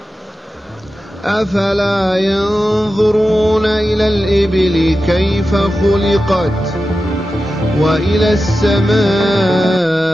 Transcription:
0.55 9.75 D2 medium
0.55 0.63 D2 medium
0.55 9.74 F3 medium
0.55 9.77 C4 medium
0.55 9.74 D4 medium
0.55 9.74 A4 medium
0.55 9.77 D5 medium
0.69 0.82 A2 medium
0.84 0.92 D2 medium
0.98 1.03 F3 medium
1.12 1.25 F2 medium
1.27 1.35 G2 medium
1.41 1.54 D2 medium
1.56 1.61 A2 medium
1.70 1.79 D2 medium
1.85 1.97 A2 medium
1.99 2.08 D2 medium
2.13 2.19 F3 medium
2.28 2.41 F2 medium
2.42 2.51 G2 medium
2.57 2.70 D2 medium
2.71 2.76 A2 medium
2.85 2.94 D2 medium
3.00 3.13 A2 medium
3.14 3.23 D2 medium
3.29 3.34 F3 medium
3.43 3.56 F2 medium
3.57 3.66 G2 medium
3.72 3.85 D2 medium
3.86 3.92 A2 medium
4.01 4.09 D2 medium
4.15 4.28 A2 medium
4.30 4.38 D2 medium
4.44 4.49 F3 medium
4.59 4.71 F2 medium
4.73 4.82 G2 medium
4.88 5.00 D2 medium
5.02 5.07 A2 medium
5.17 5.25 D2 medium
5.31 5.44 A2 medium
5.45 5.54 D2 medium
5.60 5.65 F3 medium
5.74 5.87 F2 medium
5.89 5.97 G2 medium
6.03 6.16 D2 medium
6.17 6.22 A2 medium
6.32 6.40 D2 medium
6.46 6.59 A2 medium
6.61 6.69 D2 medium
6.75 6.80 F3 medium
6.89 7.02 F2 medium
7.04 7.12 G2 medium
7.19 7.31 D2 medium
7.33 7.38 A2 medium
7.47 7.56 D2 medium
7.62 7.75 A2 medium
7.76 7.85 D2 medium
7.91 7.96 F3 medium
8.05 8.18 F2 medium
8.20 8.28 G2 medium
8.34 8.47 D2 medium
8.48 8.53 A2 medium
8.62 8.71 D2 medium
8.77 8.90 A2 medium
8.92 9.00 A2 medium
9.06 9.14 F3 medium
9.20 9.33 A3 medium
9.35 9.47 A2 medium
9.49 9.58 D3 medium
9.64 9.72 A3 medium

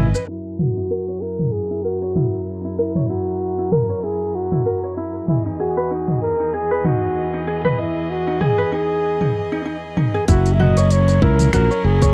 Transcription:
0.00 0.12 G#1 medium
0.00 0.25 E3 medium
0.00 0.25 C#4 medium
0.00 0.25 B4 medium
0.00 0.25 D#5 medium
0.15 0.27 B4 medium
0.15 shaker medium
0.28 5.24 F#2 medium
0.28 5.24 F#3 medium
0.28 0.75 E4 medium
0.28 5.24 E4 medium
0.28 0.61 E4 medium
0.28 5.24 A#4 medium
0.59 1.23 F#4 medium
0.59 mid tom medium
0.77 0.89 E4 medium
0.91 1.07 A#4 medium
1.08 1.21 C#5 medium
1.21 1.69 E4 medium
1.21 1.54 A#4 medium
1.39 mid tom medium
1.52 1.85 G#4 medium
1.71 1.83 E4 medium
1.84 2.47 F#4 medium
1.84 2.00 A#4 medium
2.02 2.15 C#5 medium
2.15 2.63 E4 medium
2.15 mid tom medium
2.65 2.77 E4 medium
2.78 3.11 E4 medium
2.78 2.94 A#4 medium
2.95 3.09 C#5 medium
2.95 mid tom medium
3.09 3.57 E4 medium
3.09 3.74 F#4 medium
3.58 3.71 E4 medium
3.72 3.88 A#4 medium
3.72 4.05 A#4 medium
3.72 mid tom medium
3.89 4.03 C#5 medium
4.03 4.50 E4 medium
4.03 4.37 G#4 medium
4.35 4.97 F#4 medium
4.52 4.64 E4 medium
4.52 mid tom medium
4.66 4.82 A#4 medium
4.83 4.96 C#5 medium
4.97 5.28 E4 medium
5.28 10.25 E2 medium
5.28 10.25 E3 medium
5.28 5.43 E4 medium
5.28 10.24 G#4 medium
5.28 10.25 D#5 medium
5.28 mid tom medium
5.46 5.58 D#4 medium
5.60 6.18 F#4 medium
5.60 5.75 G#4 medium
5.77 5.90 B4 medium
5.91 6.38 D#4 medium
6.08 mid tom medium
6.22 6.55 A#4 medium
6.40 6.52 D#4 medium
6.53 6.69 G#4 medium
6.53 6.86 G#4 loud
6.71 6.84 B4 medium
6.84 7.32 D#4 medium
6.84 7.47 F#4 medium
6.84 mid tom medium
7.34 7.46 D#4 medium
7.47 7.63 G#4 medium
7.65 7.78 B4 medium
7.65 mid tom medium
7.78 8.12 E4 medium
7.78 8.25 D#5 medium
8.10 8.43 F#4 medium
8.27 8.40 D#4 medium
8.41 8.57 G#4 medium
8.41 8.72 G#4 medium
8.41 mid tom medium
8.58 8.71 B4 medium
8.72 9.19 D#4 medium
8.72 9.62 G#4 loud
9.21 9.33 D#4 medium
9.21 mid tom medium
9.52 9.64 D#4 medium
9.65 9.76 D#4 medium
9.97 10.13 D#4 medium
9.97 mid tom medium
10.14 10.27 G#4 medium
10.28 11.19 F#1 medium
10.28 12.13 F#3 medium
10.28 12.13 C#4 medium
10.28 10.58 E4 medium
10.28 12.13 E4 medium
10.28 10.55 F#4 loud
10.28 12.13 A#4 medium
10.28 kick loud
10.28 closed hi-hat medium
10.28 shaker medium
10.46 closed hi-hat soft
10.46 shaker soft
10.53 10.62 E5 medium
10.59 10.75 F#4 loud
10.59 10.93 D#5 loud
10.59 mid tom medium
10.77 11.07 C#5 medium
10.77 closed hi-hat soft
10.77 shaker medium
10.90 11.24 C#5 loud
10.90 closed hi-hat medium
10.90 shaker medium
11.08 11.21 C#5 medium
11.08 closed hi-hat soft
11.08 shaker soft
11.22 11.49 C#2 loud
11.22 11.52 E4 medium
11.22 11.53 A#4 loud
11.22 kick loud
11.39 closed hi-hat soft
11.39 mid tom medium
11.39 shaker medium
11.53 11.68 A#1 medium
11.53 11.69 F#4 loud
11.53 11.87 A#4 loud
11.53 finger snap medium
11.53 kick medium
11.53 closed hi-hat medium
11.53 shaker medium
11.71 12.00 C#5 medium
11.71 shaker soft
11.84 12.13 F#1 medium
11.84 12.13 G#4 loud
12.02 12.13 C#5 medium
12.02 kick medium
12.02 closed hi-hat soft
12.02 shaker medium

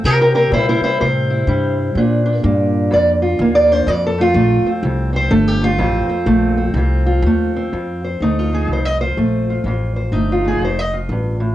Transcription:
0.04 0.51 C3 loud
0.04 0.99 C3 medium
0.04 0.20 G4 loud
0.04 0.20 A#4 loud
0.21 0.34 G4 medium
0.21 0.34 A#4 medium
0.35 0.83 C4 medium
0.35 0.52 G4 medium
0.35 0.52 A#4 medium
0.52 0.79 A#2 medium
0.52 0.68 E4 medium
0.52 0.68 C5 loud
0.56 1.47 G3 medium
0.69 0.82 E4 medium
0.69 0.82 C5 loud
0.81 1.95 C4 soft
0.81 1.00 E4 medium
0.81 0.99 C5 loud
0.81 muted upright bass stroke soft
1.00 1.47 A2 medium
1.00 1.94 C3 medium
1.00 2.44 C5 loud
1.30 1.94 E4 soft
1.47 1.94 G2 loud
1.47 1.94 G3 medium
1.95 2.42 A#2 loud
1.95 2.93 A#2 medium
1.95 2.24 D4 medium
2.25 3.69 D4 medium
2.43 2.91 G2 loud
2.43 3.40 A#3 medium
2.91 3.87 F2 medium
2.91 3.38 F2 medium
2.91 3.09 D5 loud
3.22 3.55 F4 medium
3.39 3.86 D#2 loud
3.39 3.87 A#3 medium
3.55 3.72 D5 loud
3.71 3.87 D4 medium
3.71 3.88 C5 loud
3.87 4.34 F2 loud
3.87 4.84 F2 medium
3.87 4.04 D5 loud
4.06 4.21 A4 loud
4.18 4.35 A3 medium
4.18 4.69 F4 loud
4.34 4.62 A#1 loud
4.34 5.30 A3 medium
4.63 5.12 C4 medium
4.63 muted upright bass stroke soft
4.83 5.30 C2 medium
4.83 5.79 F2 medium
5.13 5.30 C4 medium
5.13 5.32 C5 loud
5.31 5.78 G1 loud
5.31 5.61 A3 medium
5.31 5.48 A4 loud
5.48 5.64 G4 loud
5.61 6.27 A3 medium
5.61 6.60 F4 loud
5.78 6.06 A1 loud
5.78 6.75 F2 medium
5.78 6.08 C4 medium
6.08 6.56 C4 medium
6.08 muted upright bass stroke soft
6.26 6.73 A#1 loud
6.26 7.24 A3 medium
6.57 7.54 C4 medium
6.74 7.22 C2 medium
6.74 7.72 F2 medium
6.74 7.05 F4 medium
7.06 8.04 F4 medium
7.22 7.70 D#2 loud
7.22 7.71 A3 medium
7.56 8.54 C4 soft
7.73 8.71 F2 medium
7.73 8.19 F2 medium
8.05 8.39 C5 soft
8.21 8.67 D2 medium
8.21 8.52 A3 medium
8.21 8.86 D#4 medium
8.39 8.70 F4 medium
8.53 9.16 A3 soft
8.53 8.70 G#4 medium
8.68 9.15 C2 medium
8.68 9.65 F2 medium
8.73 8.85 C5 medium
8.85 9.00 D#5 medium
9.01 9.50 F4 soft
9.01 9.95 C5 medium
9.17 9.63 A#1 medium
9.17 9.63 A3 medium
9.50 9.67 F4 soft
9.64 10.11 A1 medium
9.64 10.61 F2 medium
9.64 10.12 F4 soft
9.96 10.30 C5 soft
10.12 10.58 G1 medium
10.12 10.44 A3 medium
10.12 10.78 D#4 medium
10.32 10.63 F4 medium
10.45 11.54 A3 soft
10.45 10.63 G#4 medium
10.59 11.07 F1 medium
10.59 11.10 F2 medium
10.64 10.79 C5 medium
10.79 10.94 D#5 medium
10.93 11.54 F4 soft
11.09 11.54 A1 medium
11.09 11.40 G2 medium
11.40 11.54 A2 medium

